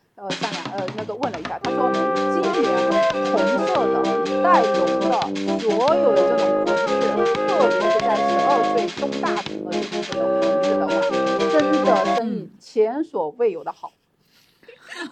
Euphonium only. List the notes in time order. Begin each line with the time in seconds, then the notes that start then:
1.90 G3
2.40 G3
2.88 G3
3.34 G3
3.54 G3
4.02 G3
4.51 G3
4.99 G3
5.46 G3
5.67 G3
6.14 G#3
6.65 G#3
7.13 G#3
7.58 G#3
7.79 G#3
8.27 G#3
8.76 G#3
9.25 G#3
9.71 G#3
9.92 G#3
10.40 G3
10.88 G3
11.37 G3
11.83 G3
12.04 G3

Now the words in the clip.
呃商量，呃那个问了一下，他说今年红色的。带龙的所有的这种服饰，特别是在十二岁中大童的这部分的服饰的话，真的生意前所未有的好，